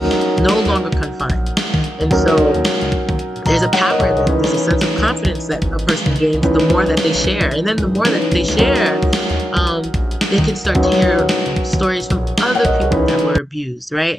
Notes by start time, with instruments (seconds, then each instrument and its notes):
Already playing: grand piano F#3 C#4 D#4 A#4
0.11 snare, closed hi-hat
0.21 closed hi-hat
0.38 analog synth bass C#2, kick, closed hi-hat
0.48 snare, closed hi-hat
0.65 analog synth bass D#2, closed hi-hat
0.76 closed hi-hat
0.92 analog synth bass C#2, kick, closed hi-hat
1.03 closed hi-hat
1.20 analog synth bass A#1, closed hi-hat
1.30 analog synth bass A#1, kick, closed hi-hat
1.46 closed hi-hat
1.57 snare, closed hi-hat
1.74 analog synth bass D#3, kick, closed hi-hat
1.84 closed hi-hat
2.01 analog synth bass D2, closed hi-hat
2.10 analog synth bass D#2, grand piano F#3 C#4 D#4 A#4, kick, closed hi-hat
2.28 snare, closed hi-hat
2.38 kick, closed hi-hat
2.54 analog synth bass D#2, closed hi-hat
2.65 snare, closed hi-hat
2.81 analog synth bass C#2, closed hi-hat
2.92 kick, closed hi-hat
3.09 analog synth bass D#2, kick, closed hi-hat
3.19 closed hi-hat
3.36 analog synth bass A#1, closed hi-hat
3.46 analog synth bass A#1, grand piano D#5 A#5, kick, closed hi-hat
3.63 closed hi-hat
3.73 grand piano C#5 F#5, snare, closed hi-hat
3.90 grand piano A#4 D#5, closed hi-hat
4.00 analog synth bass A#1, grand piano G#4 C#5, kick, closed hi-hat
4.17 analog synth bass C2, grand piano A#4 D#5, closed hi-hat
4.26 analog synth bass C#2, grand piano E3 C#4 D#4 B4, kick, closed hi-hat
4.44 snare, closed hi-hat
4.54 closed hi-hat
4.71 analog synth bass B1, kick, closed hi-hat
4.81 snare, closed hi-hat
4.98 analog synth bass C#2, closed hi-hat
5.08 closed hi-hat
5.25 analog synth bass B1, kick, closed hi-hat
5.35 closed hi-hat
5.52 analog synth bass G#1, closed hi-hat
5.62 analog synth bass G#1, kick, closed hi-hat
5.79 closed hi-hat
5.89 snare, closed hi-hat
6.06 analog synth bass C#3, kick, closed hi-hat
6.16 closed hi-hat
6.33 analog synth bass C2, closed hi-hat
6.42 analog synth bass C#2, grand piano E3 C#4 D#4 B4, kick, closed hi-hat
6.59 snare, closed hi-hat
6.70 kick, closed hi-hat
6.86 analog synth bass C#2, closed hi-hat
6.97 snare, closed hi-hat
7.14 analog synth bass B1, closed hi-hat
7.24 kick, closed hi-hat
7.41 analog synth bass C#2, kick, closed hi-hat
7.51 closed hi-hat
7.68 analog synth bass G#1, closed hi-hat
7.78 analog synth bass G#1, kick, closed hi-hat
7.95 closed hi-hat
8.05 grand piano E3 C#4 D#4 B4, snare, closed hi-hat
8.22 closed hi-hat
8.31 analog synth bass G#1, kick, closed hi-hat
8.48 analog synth bass D2, snare, closed hi-hat
8.58 analog synth bass D#2, grand piano F#3 C#4 D#4 A#4, kick, closed hi-hat
8.76 snare, closed hi-hat
8.86 closed hi-hat
9.02 analog synth bass C#2, kick, closed hi-hat
9.13 snare, closed hi-hat
9.29 analog synth bass D#2, closed hi-hat
9.40 closed hi-hat
9.57 analog synth bass C#2, kick, closed hi-hat
9.67 closed hi-hat
9.84 analog synth bass A#1, closed hi-hat
9.94 analog synth bass A#1, kick, closed hi-hat
10.11 closed hi-hat
10.21 snare, closed hi-hat
10.38 analog synth bass D#3, kick, closed hi-hat
10.48 closed hi-hat
10.65 analog synth bass D2, closed hi-hat
10.74 analog synth bass D#2, grand piano F#3 C#4 D#4 B4, kick, closed hi-hat
10.83 grand piano C#5
10.92 snare, closed hi-hat
11.02 kick, closed hi-hat
11.19 analog synth bass D#2, closed hi-hat
11.29 snare, closed hi-hat
11.46 analog synth bass C#2, closed hi-hat
11.56 kick, closed hi-hat
11.73 analog synth bass D#2, kick, closed hi-hat
11.83 closed hi-hat
12.00 analog synth bass A#1, closed hi-hat
12.10 analog synth bass A#1, kick, closed hi-hat
12.27 closed hi-hat
12.38 snare, closed hi-hat
12.55 grand piano C#5 F#5, closed hi-hat
12.65 analog synth bass A#1, grand piano A#4 D#5, kick, closed hi-hat
12.81 analog synth bass C2, grand piano G#4 C#5, closed hi-hat
12.91 analog synth bass C#2, grand piano E3 C#4 D#4 B4, kick, closed hi-hat
13.08 snare, closed hi-hat
13.19 closed hi-hat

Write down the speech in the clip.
No longer confined. And so there's a power in that. There's a sense of confidence that a person gains the more that they share. And then the more that they share, um, they can start to hear stories from other people that were abused, right?